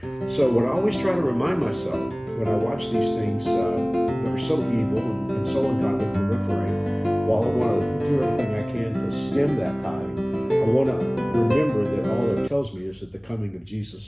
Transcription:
\new Staff \with { instrumentName = "Nylon-string guitar" } { \time 6/8 \key c \major \tempo 4. = 58 << { r2. | r2. | r2. | r2. |
e''4. g'4. | a'4 b'8 c''4. | } \\ { c16 g16 <g e'>16 c'16 g16 <g e'>8 c'16 <g e'>16 g16 c'16 <g e'>16 | c16 a16 <a f'>16 c'16 a16 <a f'>8 c'16 <a f'>16 a16 c'16 <a f'>16 | c16 c'16 <c' e'>16 g16 c'16 <c' e'>8 g16 <c' e'>16 c'16 g16 <c' e'>16 | g,16 b16 <b f'>16 d16 b16 <b f'>8 d16 <b f'>16 b16 d16 <b f'>16 |
c16 c'16 <c' e'>16 g16 c'16 <c' e'>8 g16 <c' e'>16 c'16 g16 <c' e'>16 | c16 b16 <b f'>16 g16 b16 <b f'>16 c16 c'16 <c' e'>16 g16 c'16 <c' e'>16 | } >> }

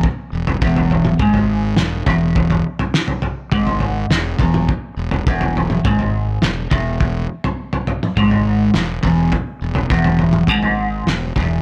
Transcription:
<<
  \new Staff \with { instrumentName = "Clean electric guitar" } { \clef bass \time 4/4 \key e \major \tempo 4 = 103 r8 e,8 e,4 gis,4 e,8 e,8~ | e,8 r4. gis,4 e,8 e,8 | r8 e,8 e,4 gis,4 e,8 e,8~ | e,8 r4. gis,4 e,8 e,8 |
r8 e,8 e,4 gis,4 e,8 e,8 | }
  \new Staff \with { instrumentName = "Fingered electric bass" } { \clef bass \time 4/4 \key e \major r8 e,,8 e,,4 gis,,4 e,,8 e,,8~ | e,,8 r4. gis,,4 e,,8 e,,8 | r8 e,,8 e,,4 gis,,4 e,,8 e,,8~ | e,,8 r4. gis,,4 e,,8 e,,8 |
r8 e,,8 e,,4 gis,,4 e,,8 e,,8 | }
  \new DrumStaff \with { instrumentName = "Drums" } \drummode { \time 4/4 <bd tomfh>8. tomfh16 bd16 tomfh16 tomfh16 toml16 <bd tomfh>16 tomfh8. <sn toml>8 <bd tomfh>8 | <bd tomfh>16 tomfh8 tomfh16 sn16 tomfh16 tomfh8 <bd tomfh>16 tomfh16 tomfh8 sn8 <bd tomfh>16 toml16 | <bd tomfh>8. tomfh16 bd16 tomfh16 tomfh16 toml16 <bd tomfh>16 tomfh8. <sn toml>8 <bd tomfh>8 | <bd tomfh>8. tomfh16 r16 tomfh16 tomfh16 toml16 <bd tomfh>16 tomfh8. <sn toml>8 <bd tomfh>8 |
<bd tomfh>8. tomfh16 bd16 tomfh16 tomfh16 toml16 <bd tomfh>16 tomfh8. <sn toml>8 <bd tomfh>8 | }
>>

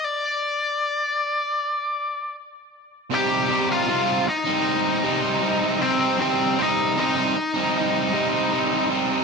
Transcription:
<<
  \new Staff \with { instrumentName = "Lead electric guitar" } { \time 4/4 \key c \minor \tempo 4 = 78 d''2. r4 | <g' g''>8. <f' f''>8. <ees' ees''>2 <c' c''>8 | <c' c''>8 <ees' ees''>8 <ees' ees''>2~ <ees' ees''>8 r8 | }
  \new Staff \with { instrumentName = "Distorted electric guitar" } { \time 4/4 \key c \minor r1 | <c g c' ees'>8 <c g c' ees'>8 <c g c' ees'>16 <g c' ees'>8 <g c' ees'>8. <c g c' ees'>16 <g c' ees'>16 <c g c' ees'>16 <g c' ees'>16 <c g c' ees'>16 <g c' ees'>16 | <c g c' ees'>8 <c g c' ees'>8 <c g c' ees'>16 <g c' ees'>8 <g c' ees'>8. <c g c' ees'>16 <g c' ees'>16 <c g c' ees'>16 <g c' ees'>16 <c g c' ees'>16 <g c' ees'>16 | }
>>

